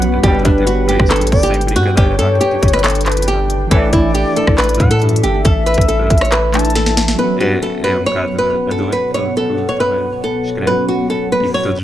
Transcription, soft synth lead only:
Already playing: F#5
0.23 B4
1.32 D5
1.97 C#5
3.06 B4
3.71 D5
4.80 F#5
5.45 E5
6.54 A5

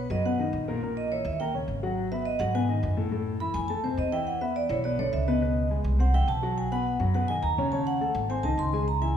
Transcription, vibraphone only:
0.11 D#5
0.26 F#5
0.97 D#5
1.12 C#5
1.26 E5
1.40 G5
2.12 E5
2.26 D#5
2.39 F#5
2.55 G#5
3.40 B5
3.54 G#5
3.68 A5
3.84 C5
3.99 D#5
4.12 G5
4.27 F#5
4.41 E5
4.56 D5
4.70 C#5
4.84 D5
4.99 C#5
5.13 E5
5.28 D#5
6.00 F#5
6.14 G5
6.29 A5
6.58 G#5
6.72 F#5
7.14 F#5
7.28 G#5
7.43 A#5
7.72 A5
7.87 F#5
8.30 G#5
8.43 A5
8.59 C6
8.88 A#5
9.02 G#5

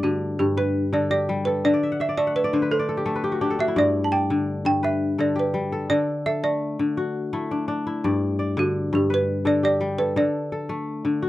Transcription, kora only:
Already playing: G2 A3 D4 E4 D5
0.04 D3
0.40 G2
0.57 B4
0.93 D3 A4
1.11 G4
1.29 G3
1.47 A4
1.65 D3 E5
1.74 D5
1.83 E5
1.92 F#5
2.00 E5
2.09 D5
2.17 A3 E5
2.27 F#5
2.36 E5
2.44 D5
2.53 D3 C5
2.62 B4
2.71 C5
2.79 D5
2.89 A4
2.97 G4
3.06 A3 A4
3.15 B4
3.24 G4
3.32 F#4
3.41 D4 G4
3.50 A4
3.59 F#4
3.68 E4
3.76 G2 D5
4.12 D5
4.30 D3
4.65 G2
4.83 B4
5.18 D3 A4
5.36 G4
5.54 G3
5.72 A4
5.90 D3 A4
6.26 A4
6.43 A3
6.79 D3
6.97 F#4
7.33 A3 E4
7.51 D4
7.68 D4
7.87 E4
8.04 G2 D5
8.39 D5
8.57 D3
8.93 G2
9.10 B4
9.45 D3 A4
9.63 G4
9.81 G3
9.99 A4
10.16 D3 A4
10.52 A4
10.69 A3
11.05 D3
11.22 F#4

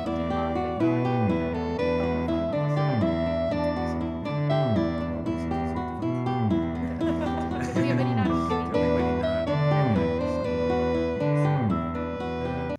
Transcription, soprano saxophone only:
0.07 D5
0.81 B4
1.54 A4
1.79 B4
2.28 E5
2.53 D5
2.76 D5
3.03 E5
3.53 D5
4.25 D5
4.50 E5
4.77 D5
8.50 A4
8.75 B4
9.23 E5
9.47 D5
9.96 B4
10.20 C5
10.46 B4
11.95 B4

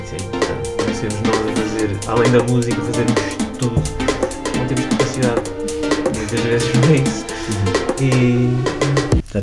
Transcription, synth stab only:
0.33 C4 F4 A4 A#4
0.42 C4 F4 A4 A#4
0.87 C4 F4 A4 A#4
1.25 C4 F4 A4 A#4
1.48 C4 F4 A4 A#4
1.56 D4 D#4 G4 A#4
2.16 D4 D#4 G4 A#4
2.25 D4 D#4 G4 A#4
2.71 D4 D#4 G4 A#4
2.93 D4 D#4 G4 A4
3.16 D4 D#4 G4 A#4
4.00 C4 D#4 G4 A4
4.08 C4 D#4 G4 A4
4.54 C4 D#4 G4 A4
4.77 C4 D#4 G4 A4
5.00 C4 D#4 G4 A4
5.83 D4 D#4 G4 A#4
5.91 D4 D#4 G4 A#4
6.37 D4 D#4 G4 A#4
6.60 D4 D#4 G4 A4
6.83 D4 D#4 G4 A#4
7.66 C4 F4 A4 A#4
7.75 C4 F4 A4 A#4
9.12 D4 D#4 G4 A#4

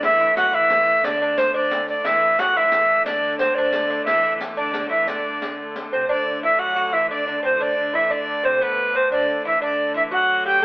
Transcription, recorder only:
0.04 E5
0.37 F#5
0.54 E5
1.04 D5
1.38 C5
1.55 D5
1.89 D5
2.06 E5
2.39 F#5
2.57 E5
3.06 D5
3.39 C5
3.54 D5
4.05 E5
4.57 D5
4.90 E5
5.08 D5
5.92 C5
6.09 D5
6.44 E5
6.59 F#5
6.93 E5
7.10 D5
7.45 C5
7.62 D5
7.95 E5
8.12 D5
8.45 C5
8.62 B4
8.96 C5
9.12 D5
9.47 E5
9.62 D5
9.96 E5
10.13 F#5
10.47 G5

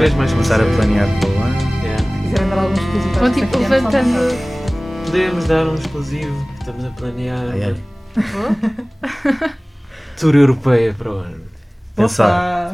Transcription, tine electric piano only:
0.03 E3 G3
0.07 C4 E4
2.34 G3 A3
2.38 C4 E4
4.65 G3 A#3
4.70 D4 E4
6.22 A#5
6.61 G5
6.97 G3 G#3
7.01 C4 E4
7.05 A3
9.27 F3 G3
9.32 C4 E4

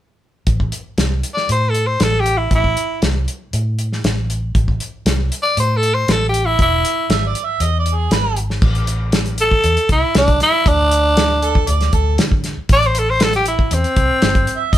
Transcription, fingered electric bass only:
0.47 A1
0.98 C2
1.49 A2
2.00 A1
2.51 A1
3.02 C2
3.53 A2
4.04 A1
4.55 A1
5.06 C2
5.57 A2
6.08 A1
6.59 E1
7.09 G#1
7.60 E2
8.11 G#1
8.62 A1
9.64 E2
9.89 C2
10.15 C2
10.66 D2
11.68 D2
11.93 D2
12.19 D3
12.57 muted fingered electric bass stroke
12.69 A1
13.71 E2
13.97 C2
14.22 G1
14.73 G2

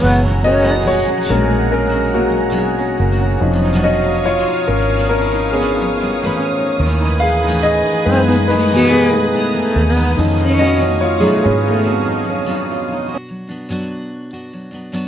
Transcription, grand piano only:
0.44 F#4 D#5
0.87 F#4 C#5
1.29 G#3 A#3 C#4 F#4 A#4
1.72 C#4 A#4
2.14 A#3 F#4
3.40 F3 C#4 D#4
3.84 F#4 D#5
4.26 F4 C#5
4.68 C#4 A#4
5.09 C#4 A#4
5.52 B3 G#4
7.20 G#4 F5
7.63 G#4 D#5
8.06 G#3 B3 D#4 B4
8.48 D#4 B4
8.90 B3 G#4
10.17 D#3 C#4 D#4
10.59 F#4 D#5
11.01 F4 C#5
11.44 B3 G#4

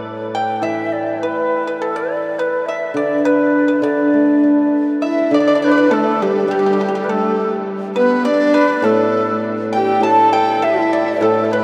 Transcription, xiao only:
0.35 G5
0.63 E5
0.92 D5
1.21 B4
1.78 A4 B4
1.96 D5
2.38 B4
2.65 E5
2.95 D5
3.25 B4
3.85 D5
5.07 E5
5.35 D5
5.64 B4
5.93 A4
6.22 G4
6.52 G4
7.03 B4
7.09 A4
7.98 B4
8.25 D5
8.54 B4
8.84 A4
9.73 G5
10.02 A5
10.32 G5
10.63 E5
10.92 D5
11.21 A4
11.44 D5
11.52 B4

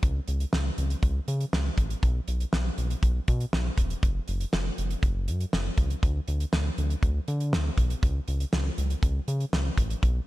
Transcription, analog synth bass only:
0.03 C#2
0.28 C#2
0.53 C#2
0.78 C#2
1.03 C#2
1.28 C#3
1.53 C#2
1.78 A1
2.03 B1
2.28 B1
2.53 B1
2.78 B1
3.03 B1
3.28 B2
3.53 B1
3.78 E1
4.03 F#1
4.28 F#1
4.53 F#1
4.78 F#1
5.03 F#1
5.28 F#2
5.53 F#1
5.78 C#2
6.03 D2
6.28 D2
6.53 D2
6.78 D2
7.03 D2
7.28 D3
7.53 D2
7.78 B1
8.03 C#2
8.28 C#2
8.53 C#2
8.78 C#2
9.03 C#2
9.28 C#3
9.53 C#2
9.78 A1
10.03 B1

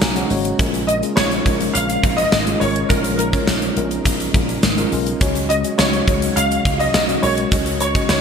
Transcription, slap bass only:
0.02 B1
0.30 G#1
0.59 A#1
1.17 A#1
1.46 A#1
1.75 A#1
2.04 A#1
2.32 G#1
2.61 G#1
2.90 A#1
3.48 A#1
3.77 A#1
4.05 A#1
4.34 A#1
4.63 G#1
4.92 B1
5.21 C#2
5.79 C#2
6.08 C#2
6.36 C#2
6.65 C#2
6.94 B1
7.23 B1
7.52 C#2
8.10 C#2

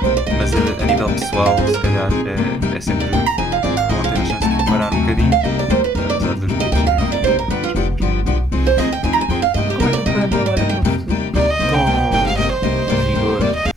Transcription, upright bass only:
0.02 B1
0.28 C2
0.55 D#2
0.80 D2
1.06 D#2
1.32 F2
1.58 G2
1.83 G#2
2.09 A#2
2.34 C3
2.61 F2
2.87 D#2
3.12 D2
3.38 F1
3.64 G#1
3.89 C2
4.15 A#1
4.29 muted upright bass stroke
4.40 C2
4.67 D2
4.92 D#2
5.17 D2
5.43 C2
5.68 D#2
5.95 F2
6.20 G2
6.46 D#2
6.72 D2
6.97 C2
7.11 muted upright bass stroke
7.22 A#1
7.48 G1
7.75 F1
8.00 G1
8.26 B1
8.52 C2
8.77 D2
9.03 D#2
9.28 F2
9.54 G2
9.80 C3
9.93 muted upright bass stroke
10.06 A#2
10.31 G#2
10.56 G2
10.82 F2
11.08 D#2
11.34 D2
11.59 C2
12.11 G1
12.62 C2
12.87 C2
13.14 D2
13.39 D#2
13.65 F2

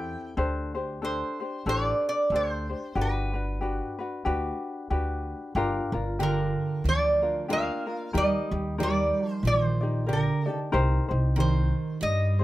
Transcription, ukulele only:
Already playing: C4 E4 G4 A4
0.37 D4 G4 A4 C5
0.75 D4 G4 C5
1.02 D4 G4 A4 C5
1.40 D4 G4 C5
1.66 D4 G4 A4 C5
2.32 D4 G4 A4 C5
2.69 D4 G4 C5
2.95 D4 F#4 G4 B4
3.33 D4 F#4 B4
3.61 D4 F#4 G4 B4
3.99 D4 F#4 B4
4.25 D4 F#4 G4 B4
4.90 D4 F#4 G4 B4
5.56 D4 F4 G4 A#4
5.93 D4 F4 A#4
6.19 D4 F4 G4 A#4
7.22 D4 F4 A#4
7.48 D4 F4 G4 A#4
7.87 D4 F4 A#4
8.13 D#4 G4 A#4
8.52 D#4 G4
8.78 D#4 G4 A#4 D5
9.81 D#4 G4 D5
10.06 G4 A#4 D5
10.46 D#4 G4 D5
10.72 D#4 G4 A#4 C5
11.08 D#4 G4 C5
11.36 D#4 G4 A#4 C5
12.39 G4 C5

